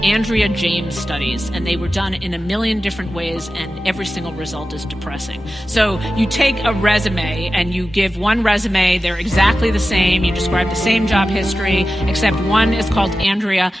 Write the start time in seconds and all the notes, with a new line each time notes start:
Already playing: D1 D2 A5 F#6
0.08 D4 A4
0.36 C2 C3 C4 G4 C5, taiko
0.68 D#4 C5
0.96 G3 C4 G4 D#5 D#6
1.26 C3 D#4 C5, taiko high
1.56 C4 G4, taiko high
1.86 D#4 C5, taiko low
2.15 C2 C3 C4 D#4 G4 G5, taiko
2.46 G3
2.75 C4
3.05 C3
3.35 C4 D#5 D#6
3.65 D#3
3.95 C3
4.25 G3
4.55 C4 C6
4.84 C3
5.15 C4
5.45 D#3
5.74 A1 A2 A3 C4 E4 C5 A5, taiko
6.04 E4 A#4 A5
6.35 A4
6.64 A3
6.94 A4
7.24 C4
7.53 cymbal swell
9.32 C2 C3 D#3 G3 D#4 C5 D#5, taiko, sub drop
9.62 C2 G3 D#4 D6
9.92 C2 C3 G3 D#4, taiko mid
10.21 C2 C3 F3 G3 D#4 F4 A4 F5, taiko
10.51 C2 G3 C4 D#4, taiko mid
10.80 C2 C3 G3 D#4
11.11 C2 C3 G3 D#4 F4 G4 F5 G5, taiko
11.40 C2 G3 D#4 F4
11.70 C2 C3 G3 D#4, taiko mid
12.00 C2 C3 D#3 G3 D#4 G4 D#5, taiko
12.30 C2 G3 C4 D#4 D6, taiko mid
12.60 C2 C3 G3 D#4
12.90 A1 E3 A3 C4 E4 A4 E5, taiko
13.19 A1 C5